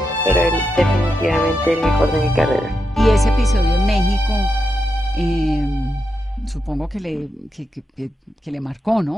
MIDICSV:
0, 0, Header, 1, 4, 480
1, 0, Start_track
1, 0, Key_signature, 1, "major"
1, 0, Tempo, 507614
1, 758, Time_signature, 2, 2, 24, 8
1, 1241, Tempo, 539568
1, 2201, Tempo, 609756
1, 6843, End_track
2, 0, Start_track
2, 0, Title_t, "Violin section"
2, 0, Program_c, 0, 48
2, 65, Note_on_c, 0, 81, 120
2, 537, Note_off_c, 0, 81, 0
2, 539, Note_on_c, 0, 78, 97
2, 732, Note_on_c, 0, 74, 77
2, 762, Note_off_c, 0, 78, 0
2, 815, Note_on_c, 0, 76, 85
2, 825, Note_off_c, 0, 74, 0
2, 884, Note_on_c, 0, 74, 75
2, 906, Note_off_c, 0, 76, 0
2, 967, Note_on_c, 0, 76, 86
2, 981, Note_off_c, 0, 74, 0
2, 1054, Note_on_c, 0, 74, 79
2, 1056, Note_off_c, 0, 76, 0
2, 1112, Note_on_c, 0, 76, 79
2, 1134, Note_off_c, 0, 74, 0
2, 1199, Note_off_c, 0, 76, 0
2, 1237, Note_on_c, 0, 74, 89
2, 1494, Note_off_c, 0, 74, 0
2, 1506, Note_on_c, 0, 78, 78
2, 1718, Note_off_c, 0, 78, 0
2, 1723, Note_on_c, 0, 79, 84
2, 2420, Note_off_c, 0, 79, 0
2, 2686, Note_on_c, 0, 79, 92
2, 5192, Note_off_c, 0, 79, 0
2, 6843, End_track
3, 0, Start_track
3, 0, Title_t, "Cavaquinho"
3, 0, Program_c, 1, 24
3, 262, Note_on_c, 1, 66, 58
3, 271, Note_on_c, 1, 69, 59
3, 276, Note_on_c, 1, 72, 65
3, 281, Note_on_c, 1, 74, 64
3, 422, Note_off_c, 1, 66, 0
3, 426, Note_off_c, 1, 69, 0
3, 429, Note_off_c, 1, 72, 0
3, 431, Note_off_c, 1, 74, 0
3, 729, Note_on_c, 1, 62, 70
3, 733, Note_on_c, 1, 74, 93
3, 734, Note_on_c, 1, 67, 79
3, 740, Note_on_c, 1, 71, 85
3, 896, Note_off_c, 1, 62, 0
3, 898, Note_off_c, 1, 74, 0
3, 899, Note_off_c, 1, 67, 0
3, 902, Note_off_c, 1, 71, 0
3, 1241, Note_on_c, 1, 62, 60
3, 1243, Note_on_c, 1, 67, 51
3, 1251, Note_on_c, 1, 71, 50
3, 1257, Note_on_c, 1, 74, 55
3, 1386, Note_off_c, 1, 62, 0
3, 1387, Note_off_c, 1, 67, 0
3, 1391, Note_off_c, 1, 71, 0
3, 1394, Note_off_c, 1, 74, 0
3, 1697, Note_on_c, 1, 62, 77
3, 1700, Note_on_c, 1, 67, 78
3, 1702, Note_on_c, 1, 74, 83
3, 1705, Note_on_c, 1, 71, 81
3, 1855, Note_off_c, 1, 62, 0
3, 1856, Note_off_c, 1, 67, 0
3, 1857, Note_off_c, 1, 74, 0
3, 1859, Note_off_c, 1, 71, 0
3, 2196, Note_on_c, 1, 62, 49
3, 2197, Note_on_c, 1, 67, 61
3, 2203, Note_on_c, 1, 71, 55
3, 2208, Note_on_c, 1, 74, 65
3, 2344, Note_off_c, 1, 62, 0
3, 2344, Note_off_c, 1, 67, 0
3, 2347, Note_off_c, 1, 71, 0
3, 2349, Note_off_c, 1, 74, 0
3, 2650, Note_on_c, 1, 62, 66
3, 2675, Note_on_c, 1, 67, 76
3, 2701, Note_on_c, 1, 71, 74
3, 2724, Note_on_c, 1, 74, 83
3, 5757, Note_off_c, 1, 62, 0
3, 5770, Note_off_c, 1, 67, 0
3, 5783, Note_off_c, 1, 71, 0
3, 5794, Note_off_c, 1, 74, 0
3, 6843, End_track
4, 0, Start_track
4, 0, Title_t, "Upright bass"
4, 0, Program_c, 2, 32
4, 0, Note_on_c, 2, 38, 79
4, 112, Note_off_c, 2, 38, 0
4, 272, Note_on_c, 2, 33, 87
4, 586, Note_off_c, 2, 33, 0
4, 743, Note_on_c, 2, 31, 96
4, 1062, Note_off_c, 2, 31, 0
4, 1234, Note_on_c, 2, 38, 75
4, 1539, Note_off_c, 2, 38, 0
4, 1710, Note_on_c, 2, 31, 79
4, 1875, Note_off_c, 2, 31, 0
4, 1953, Note_on_c, 2, 35, 66
4, 2172, Note_off_c, 2, 35, 0
4, 2197, Note_on_c, 2, 33, 70
4, 2418, Note_off_c, 2, 33, 0
4, 2439, Note_on_c, 2, 31, 61
4, 2644, Note_off_c, 2, 31, 0
4, 2661, Note_on_c, 2, 31, 69
4, 5731, Note_off_c, 2, 31, 0
4, 6843, End_track
0, 0, End_of_file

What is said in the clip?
pero el, definitivamente el mejor de mi carrera. Y ese episodio en México, eh, supongo que le, que, que- le marcó, ¿no?